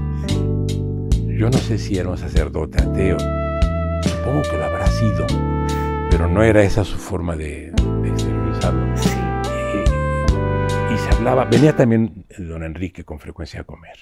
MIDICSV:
0, 0, Header, 1, 7, 480
1, 0, Start_track
1, 0, Tempo, 833333
1, 164, Time_signature, 6, 3, 24, 8
1, 6824, End_track
2, 0, Start_track
2, 0, Title_t, "Flugelhorn"
2, 0, Program_c, 0, 56
2, 1619, Note_on_c, 0, 76, 106
2, 2308, Note_off_c, 0, 76, 0
2, 2337, Note_on_c, 0, 74, 113
2, 3059, Note_on_c, 0, 69, 94
2, 3068, Note_off_c, 0, 74, 0
2, 4011, Note_off_c, 0, 69, 0
2, 5174, Note_on_c, 0, 69, 64
2, 5213, Note_on_c, 0, 67, 93
2, 5221, Note_off_c, 0, 69, 0
2, 5455, Note_on_c, 0, 74, 110
2, 5464, Note_off_c, 0, 67, 0
2, 5698, Note_on_c, 0, 72, 102
2, 5707, Note_off_c, 0, 74, 0
2, 5937, Note_on_c, 0, 71, 101
2, 5946, Note_off_c, 0, 72, 0
2, 6650, Note_off_c, 0, 71, 0
2, 6824, End_track
3, 0, Start_track
3, 0, Title_t, "Clean electric guitar"
3, 0, Program_c, 1, 27
3, 0, Note_on_c, 1, 59, 64
3, 0, Note_on_c, 1, 67, 74
3, 257, Note_off_c, 1, 67, 0
3, 259, Note_off_c, 1, 59, 0
3, 6824, End_track
4, 0, Start_track
4, 0, Title_t, "Tine electric piano"
4, 0, Program_c, 2, 4
4, 0, Control_c, 2, 64, 127
4, 0, Note_on_c, 2, 55, 68
4, 0, Note_on_c, 2, 59, 62
4, 0, Note_on_c, 2, 62, 65
4, 0, Note_on_c, 2, 69, 78
4, 0, Note_on_c, 2, 78, 67
4, 125, Note_off_c, 2, 55, 0
4, 133, Note_off_c, 2, 59, 0
4, 135, Note_on_c, 2, 55, 76
4, 141, Note_off_c, 2, 62, 0
4, 150, Note_off_c, 2, 78, 0
4, 153, Note_on_c, 2, 59, 65
4, 159, Note_off_c, 2, 69, 0
4, 169, Note_on_c, 2, 62, 67
4, 187, Note_on_c, 2, 66, 67
4, 204, Note_on_c, 2, 69, 75
4, 1566, Note_off_c, 2, 55, 0
4, 1575, Note_off_c, 2, 59, 0
4, 1579, Note_on_c, 2, 54, 68
4, 1583, Note_off_c, 2, 62, 0
4, 1592, Note_off_c, 2, 66, 0
4, 1597, Note_on_c, 2, 60, 58
4, 1601, Note_off_c, 2, 69, 0
4, 1610, Control_c, 2, 64, 0
4, 1615, Note_on_c, 2, 62, 51
4, 1631, Note_on_c, 2, 64, 61
4, 1647, Note_on_c, 2, 69, 66
4, 1698, Control_c, 2, 64, 127
4, 3006, Note_off_c, 2, 54, 0
4, 3013, Note_on_c, 2, 54, 59
4, 3017, Note_off_c, 2, 60, 0
4, 3026, Note_off_c, 2, 62, 0
4, 3029, Note_on_c, 2, 60, 57
4, 3034, Note_off_c, 2, 64, 0
4, 3042, Note_off_c, 2, 69, 0
4, 3047, Note_on_c, 2, 62, 55
4, 3064, Note_on_c, 2, 64, 58
4, 3083, Note_on_c, 2, 71, 63
4, 4445, Note_off_c, 2, 54, 0
4, 4453, Note_off_c, 2, 60, 0
4, 4456, Note_on_c, 2, 57, 78
4, 4462, Note_off_c, 2, 62, 0
4, 4471, Note_off_c, 2, 64, 0
4, 4474, Note_on_c, 2, 60, 73
4, 4480, Note_off_c, 2, 71, 0
4, 4489, Note_on_c, 2, 64, 78
4, 4491, Control_c, 2, 64, 0
4, 4507, Note_on_c, 2, 67, 76
4, 4526, Note_on_c, 2, 69, 94
4, 4598, Control_c, 2, 64, 127
4, 5887, Note_off_c, 2, 57, 0
4, 5896, Note_off_c, 2, 60, 0
4, 5898, Note_on_c, 2, 57, 77
4, 5903, Note_off_c, 2, 64, 0
4, 5912, Note_off_c, 2, 67, 0
4, 5914, Note_on_c, 2, 62, 64
4, 5922, Note_off_c, 2, 69, 0
4, 5931, Control_c, 2, 64, 0
4, 5933, Note_on_c, 2, 66, 69
4, 5949, Note_on_c, 2, 67, 64
4, 5968, Note_on_c, 2, 74, 76
4, 6030, Control_c, 2, 64, 127
4, 6824, Note_off_c, 2, 57, 0
4, 6824, Note_off_c, 2, 62, 0
4, 6824, Note_off_c, 2, 66, 0
4, 6824, Note_off_c, 2, 67, 0
4, 6824, Note_off_c, 2, 74, 0
4, 6824, End_track
5, 0, Start_track
5, 0, Title_t, "Horn section"
5, 0, Program_c, 3, 61
5, 4477, Note_on_c, 3, 60, 58
5, 4479, Note_on_c, 3, 52, 64
5, 4479, Note_on_c, 3, 59, 72
5, 4479, Note_on_c, 3, 64, 70
5, 5657, Note_off_c, 3, 60, 0
5, 5658, Note_off_c, 3, 52, 0
5, 5658, Note_off_c, 3, 59, 0
5, 5658, Note_off_c, 3, 64, 0
5, 5922, Note_on_c, 3, 55, 71
5, 5922, Note_on_c, 3, 67, 78
5, 5923, Note_on_c, 3, 50, 69
5, 5923, Note_on_c, 3, 59, 71
5, 6824, Note_off_c, 3, 50, 0
5, 6824, Note_off_c, 3, 55, 0
5, 6824, Note_off_c, 3, 59, 0
5, 6824, Note_off_c, 3, 67, 0
5, 6824, End_track
6, 0, Start_track
6, 0, Title_t, "Fingered electric bass"
6, 0, Program_c, 4, 33
6, 0, Note_on_c, 4, 38, 72
6, 141, Note_off_c, 4, 38, 0
6, 175, Note_on_c, 4, 31, 102
6, 626, Note_off_c, 4, 31, 0
6, 648, Note_on_c, 4, 33, 80
6, 1583, Note_off_c, 4, 33, 0
6, 1608, Note_on_c, 4, 38, 102
6, 2063, Note_off_c, 4, 38, 0
6, 2088, Note_on_c, 4, 40, 90
6, 2783, Note_off_c, 4, 40, 0
6, 2806, Note_on_c, 4, 33, 88
6, 3022, Note_off_c, 4, 33, 0
6, 3052, Note_on_c, 4, 38, 103
6, 3505, Note_off_c, 4, 38, 0
6, 3527, Note_on_c, 4, 40, 80
6, 3753, Note_off_c, 4, 40, 0
6, 4485, Note_on_c, 4, 33, 102
6, 4941, Note_off_c, 4, 33, 0
6, 4973, Note_on_c, 4, 35, 96
6, 5665, Note_off_c, 4, 35, 0
6, 5687, Note_on_c, 4, 38, 90
6, 5902, Note_off_c, 4, 38, 0
6, 5927, Note_on_c, 4, 31, 110
6, 6407, Note_off_c, 4, 31, 0
6, 6407, Note_on_c, 4, 33, 97
6, 6824, Note_off_c, 4, 33, 0
6, 6824, End_track
7, 0, Start_track
7, 0, Title_t, "Drums"
7, 164, Note_on_c, 9, 42, 76
7, 222, Note_off_c, 9, 42, 0
7, 396, Note_on_c, 9, 42, 51
7, 453, Note_off_c, 9, 42, 0
7, 643, Note_on_c, 9, 36, 81
7, 643, Note_on_c, 9, 42, 70
7, 701, Note_off_c, 9, 36, 0
7, 701, Note_off_c, 9, 42, 0
7, 878, Note_on_c, 9, 42, 66
7, 896, Note_on_c, 9, 38, 104
7, 936, Note_off_c, 9, 42, 0
7, 954, Note_off_c, 9, 38, 0
7, 1118, Note_on_c, 9, 42, 46
7, 1176, Note_off_c, 9, 42, 0
7, 1363, Note_on_c, 9, 36, 81
7, 1363, Note_on_c, 9, 42, 65
7, 1420, Note_off_c, 9, 36, 0
7, 1420, Note_off_c, 9, 42, 0
7, 1604, Note_on_c, 9, 36, 110
7, 1604, Note_on_c, 9, 42, 67
7, 1661, Note_off_c, 9, 42, 0
7, 1662, Note_off_c, 9, 36, 0
7, 1838, Note_on_c, 9, 42, 53
7, 1895, Note_off_c, 9, 42, 0
7, 2085, Note_on_c, 9, 36, 76
7, 2087, Note_on_c, 9, 42, 73
7, 2142, Note_off_c, 9, 36, 0
7, 2144, Note_off_c, 9, 42, 0
7, 2320, Note_on_c, 9, 42, 72
7, 2338, Note_on_c, 9, 38, 105
7, 2377, Note_off_c, 9, 42, 0
7, 2396, Note_off_c, 9, 38, 0
7, 2557, Note_on_c, 9, 42, 52
7, 2615, Note_off_c, 9, 42, 0
7, 2802, Note_on_c, 9, 36, 81
7, 2802, Note_on_c, 9, 42, 61
7, 2860, Note_off_c, 9, 36, 0
7, 2860, Note_off_c, 9, 42, 0
7, 3045, Note_on_c, 9, 42, 71
7, 3102, Note_off_c, 9, 42, 0
7, 3277, Note_on_c, 9, 42, 52
7, 3335, Note_off_c, 9, 42, 0
7, 3523, Note_on_c, 9, 36, 91
7, 3525, Note_on_c, 9, 42, 74
7, 3581, Note_off_c, 9, 36, 0
7, 3583, Note_off_c, 9, 42, 0
7, 4479, Note_on_c, 9, 42, 89
7, 4481, Note_on_c, 9, 36, 127
7, 4537, Note_off_c, 9, 42, 0
7, 4539, Note_off_c, 9, 36, 0
7, 4716, Note_on_c, 9, 42, 59
7, 4774, Note_off_c, 9, 42, 0
7, 4961, Note_on_c, 9, 42, 78
7, 5018, Note_off_c, 9, 42, 0
7, 5197, Note_on_c, 9, 42, 66
7, 5215, Note_on_c, 9, 38, 116
7, 5254, Note_off_c, 9, 42, 0
7, 5273, Note_off_c, 9, 38, 0
7, 5438, Note_on_c, 9, 42, 59
7, 5496, Note_off_c, 9, 42, 0
7, 5681, Note_on_c, 9, 42, 63
7, 5682, Note_on_c, 9, 36, 85
7, 5739, Note_off_c, 9, 36, 0
7, 5739, Note_off_c, 9, 42, 0
7, 5923, Note_on_c, 9, 36, 124
7, 5924, Note_on_c, 9, 42, 91
7, 5981, Note_off_c, 9, 36, 0
7, 5981, Note_off_c, 9, 42, 0
7, 6159, Note_on_c, 9, 42, 62
7, 6216, Note_off_c, 9, 42, 0
7, 6404, Note_on_c, 9, 36, 94
7, 6404, Note_on_c, 9, 42, 83
7, 6461, Note_off_c, 9, 42, 0
7, 6462, Note_off_c, 9, 36, 0
7, 6637, Note_on_c, 9, 42, 74
7, 6656, Note_on_c, 9, 38, 115
7, 6695, Note_off_c, 9, 42, 0
7, 6713, Note_off_c, 9, 38, 0
7, 6824, End_track
0, 0, End_of_file